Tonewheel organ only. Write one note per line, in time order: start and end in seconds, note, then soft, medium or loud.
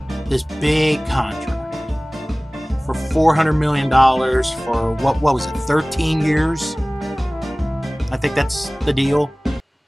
0.09 0.22 D4 medium
0.09 0.22 G4 medium
0.09 0.22 A#4 medium
0.09 0.22 D5 loud
0.26 0.31 A#4 soft
0.26 0.31 D5 soft
0.49 0.62 D4 medium
0.49 0.62 G4 medium
0.49 0.62 A#4 medium
0.49 0.63 D5 medium
0.90 1.03 D4 medium
0.90 1.03 G4 medium
0.90 1.03 A#4 medium
0.90 1.03 D5 loud
1.31 1.44 D4 medium
1.31 1.44 F4 medium
1.31 1.44 A4 medium
1.31 1.44 D5 loud
1.71 1.84 D4 medium
1.71 1.84 F4 medium
1.71 1.84 A4 medium
1.71 1.85 D5 loud
1.88 1.93 A4 soft
1.88 1.93 D5 soft
2.12 2.25 D4 medium
2.12 2.25 F4 medium
2.12 2.25 A4 medium
2.12 2.26 D5 loud
2.53 2.66 D4 loud
2.53 2.66 F4 medium
2.53 2.66 A4 medium
2.53 2.66 D5 loud
2.94 3.06 C4 medium
2.94 3.07 E4 medium
2.94 3.07 G4 medium
2.94 3.07 C5 loud
3.34 3.47 C4 medium
3.34 3.47 E4 medium
3.34 3.47 G4 medium
3.34 3.48 C5 loud
3.52 3.56 G4 soft
3.52 3.56 C5 soft
3.75 3.88 C4 medium
3.75 3.88 E4 medium
3.75 3.88 G4 medium
3.75 3.88 C5 loud
4.16 4.28 C4 medium
4.16 4.29 E4 medium
4.16 4.29 G4 medium
4.16 4.29 C5 loud
4.57 4.70 C4 loud
4.57 4.70 F4 medium
4.57 4.70 A4 medium
4.57 4.70 C5 loud
4.98 5.10 C4 medium
4.98 5.11 F4 medium
4.98 5.11 A4 medium
4.98 5.11 C5 loud
5.15 5.19 A4 soft
5.15 5.19 C5 soft
5.38 5.51 C4 medium
5.38 5.51 F4 medium
5.38 5.51 A4 medium
5.38 5.51 C5 loud
5.79 5.92 C4 loud
5.79 5.92 F4 medium
5.79 5.92 A4 medium
5.79 5.92 C5 loud
6.20 6.32 A#3 medium
6.20 6.33 D4 medium
6.20 6.33 G4 medium
6.20 6.33 A#4 loud
6.60 6.73 A#3 medium
6.60 6.73 D4 medium
6.60 6.73 G4 medium
6.60 6.73 A#4 loud
6.78 6.82 G4 soft
6.78 6.82 A#4 soft
7.01 7.14 A#3 loud
7.01 7.14 D4 medium
7.01 7.14 G4 medium
7.01 7.14 A#4 loud
7.42 7.54 A#3 loud
7.42 7.55 D4 medium
7.42 7.55 G4 medium
7.42 7.55 A#4 loud
7.83 7.95 C4 medium
7.83 7.95 E4 medium
7.83 7.95 G4 medium
7.83 7.96 C5 loud
8.23 8.35 C4 loud
8.23 8.36 E4 medium
8.23 8.36 G4 medium
8.23 8.36 C5 loud
8.40 8.45 G4 soft
8.40 8.45 C5 soft
8.64 8.76 C4 medium
8.64 8.77 E4 medium
8.64 8.77 G4 medium
8.64 8.77 C5 loud
9.04 9.17 C4 medium
9.04 9.17 E4 medium
9.04 9.17 G4 medium
9.04 9.18 C5 loud
9.45 9.57 C4 loud
9.45 9.57 F4 loud
9.45 9.57 A4 loud
9.45 9.57 C5 loud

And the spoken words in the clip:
this big contract for 400 million dollars for what what was it? 13 years. I think that's the deal.